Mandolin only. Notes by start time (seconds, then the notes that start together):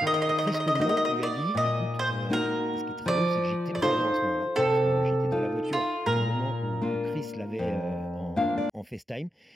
0.07 D#5
0.14 D#5
0.22 D#5
0.29 D#5
0.38 D#5
0.47 D#5
0.54 D#5
0.60 D#5
0.68 D#5
0.75 D#5
0.81 D#5
0.89 D#5
0.97 D#5
1.05 D#5
1.23 D5
1.57 D#5
1.99 C5
2.33 A#4
3.08 D5
3.75 D5
3.82 C5
4.56 A4
5.73 F4
6.06 A#4